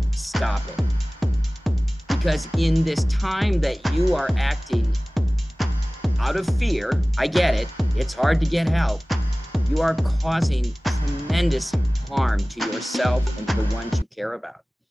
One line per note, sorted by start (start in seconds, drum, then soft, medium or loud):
0.03 closed hi-hat medium
0.13 open hi-hat loud
0.24 closed hi-hat medium
0.35 kick loud
0.35 clap loud
0.35 closed hi-hat medium
0.46 closed hi-hat medium
0.57 open hi-hat medium
0.68 closed hi-hat medium
0.79 kick loud
0.79 closed hi-hat medium
0.90 closed hi-hat medium
1.00 open hi-hat loud
1.12 closed hi-hat medium
1.22 kick loud
1.22 closed hi-hat medium
1.34 closed hi-hat medium
1.44 open hi-hat loud
1.56 closed hi-hat medium
1.66 kick loud
1.66 closed hi-hat medium
1.78 closed hi-hat medium
1.88 open hi-hat loud
2.00 closed hi-hat medium
2.10 kick loud
2.10 clap loud
2.10 closed hi-hat medium
2.21 closed hi-hat medium
2.32 open hi-hat medium
2.43 closed hi-hat medium
2.54 kick loud
2.54 closed hi-hat medium
2.65 closed hi-hat medium
2.76 open hi-hat loud
2.87 closed hi-hat medium
2.98 kick loud
2.98 closed hi-hat medium
3.09 closed hi-hat medium
3.20 open hi-hat loud
3.31 closed hi-hat medium
3.41 kick loud
3.41 closed hi-hat medium
3.53 closed hi-hat medium
3.63 open hi-hat loud
3.75 closed hi-hat medium
3.85 kick loud
3.85 clap loud
3.85 closed hi-hat medium
3.97 closed hi-hat medium
4.07 open hi-hat medium
4.19 closed hi-hat medium
4.29 kick loud
4.29 closed hi-hat medium
4.41 closed hi-hat medium
4.51 open hi-hat loud
4.62 closed hi-hat medium
4.73 kick loud
4.73 closed hi-hat medium
4.84 closed hi-hat medium
4.95 open hi-hat loud
5.06 closed hi-hat medium
5.17 kick loud
5.17 closed hi-hat medium
5.28 closed hi-hat medium
5.39 open hi-hat loud
5.50 closed hi-hat medium
5.60 kick loud
5.60 clap loud
5.60 closed hi-hat medium
5.72 closed hi-hat medium
5.82 open hi-hat medium
5.94 closed hi-hat medium
6.04 kick loud
6.04 closed hi-hat medium
6.16 closed hi-hat medium
6.26 open hi-hat loud
6.38 closed hi-hat soft
6.48 kick loud
6.48 closed hi-hat medium
6.60 closed hi-hat soft
6.70 open hi-hat medium
6.81 closed hi-hat medium
6.92 kick loud
6.92 closed hi-hat medium
7.03 closed hi-hat soft
7.14 open hi-hat loud
7.25 closed hi-hat medium
7.36 kick loud
7.36 clap loud
7.36 closed hi-hat medium
7.47 closed hi-hat medium
7.58 open hi-hat medium
7.69 closed hi-hat soft
7.79 kick loud
7.79 closed hi-hat medium
7.91 closed hi-hat medium
8.01 open hi-hat loud
8.13 closed hi-hat medium
8.23 kick loud
8.23 closed hi-hat medium
8.35 closed hi-hat soft
8.45 open hi-hat medium
8.57 closed hi-hat medium
8.67 kick loud
8.67 closed hi-hat medium
8.78 closed hi-hat soft
8.89 open hi-hat loud
9.00 closed hi-hat medium
9.11 kick loud
9.11 clap loud
9.11 closed hi-hat medium
9.22 closed hi-hat medium
9.33 open hi-hat medium
9.44 closed hi-hat soft
9.55 kick loud
9.55 closed hi-hat medium
9.66 closed hi-hat medium
9.77 open hi-hat loud
9.88 closed hi-hat medium
9.98 kick loud
9.98 closed hi-hat medium
10.10 closed hi-hat soft
10.20 open hi-hat medium
10.32 closed hi-hat medium
10.42 kick loud
10.42 closed hi-hat medium
10.54 closed hi-hat medium
10.64 open hi-hat loud
10.75 closed hi-hat soft
10.86 kick loud
10.86 clap loud
10.86 closed hi-hat medium
10.97 closed hi-hat medium
11.08 open hi-hat medium
11.19 closed hi-hat medium
11.30 kick loud
11.30 closed hi-hat medium
11.41 closed hi-hat medium
11.52 open hi-hat loud
11.63 closed hi-hat medium
11.73 kick loud
11.73 closed hi-hat medium
11.85 closed hi-hat medium
11.95 open hi-hat medium
12.07 closed hi-hat medium
12.17 kick loud
12.17 closed hi-hat medium
12.29 closed hi-hat medium
12.39 open hi-hat loud
12.51 closed hi-hat medium
12.61 snare medium
12.61 clap loud
12.61 closed hi-hat medium
12.72 snare medium
12.72 closed hi-hat medium
12.83 open hi-hat medium
12.94 snare medium
12.94 closed hi-hat medium
13.05 kick loud
13.05 closed hi-hat medium
13.16 closed hi-hat medium
13.27 cross-stick medium
13.27 open hi-hat loud
13.38 closed hi-hat medium
13.49 kick loud
13.49 clap loud
13.49 closed hi-hat medium
13.60 cross-stick medium
13.60 closed hi-hat medium
13.71 open hi-hat medium
13.82 closed hi-hat medium
13.92 kick loud
13.92 cross-stick medium
13.92 closed hi-hat medium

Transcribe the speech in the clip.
Stop it. Because in this time that you are acting out of fear, I get it, it's hard to get help. You are causing tremendous harm to yourself and to the ones you care about